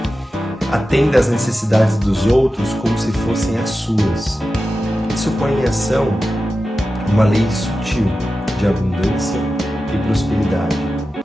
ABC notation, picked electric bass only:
X:1
M:4/4
L:1/8
Q:1/4=107
K:A
V:1 name="Picked electric bass" clef=bass
=C,, =G,, C,, C,, =C,2 G,, ^G,,, | A,,, A,,, A,,, E,,, F,, A,,, E,,, D,, | A,,, A,,, A,,, A,,, A,,,2 A,,,2 | B,,, B,,, B,,, B,,, B,,, B,,, B,,,2 |
D,, D,, D,, D,, D,,2 D,,2 |]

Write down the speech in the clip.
Atenda às necessidades dos outros como se fossem as suas. Isso põe em ação uma lei sutil de abundância e prosperidade.